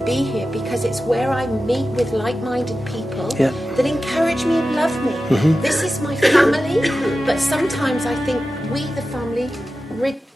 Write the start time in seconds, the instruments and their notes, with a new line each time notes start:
Already playing: synth drone C#2 G#2, analog synth pad E4 F#4 B4 E5, singing bowl F#4
2.76 analog synth pad C#5
4.08 horsehead fiddle B3
6.52 horsehead fiddle C#4
7.78 horsehead fiddle D4
9.02 synth drone C#2, horsehead fiddle C#4, singing bowl G#4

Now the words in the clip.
be here because it's where I meet with like minded people Yeah. that encourage me and love me. Mm-hmm. This is my family, but sometimes I think we, the family, re-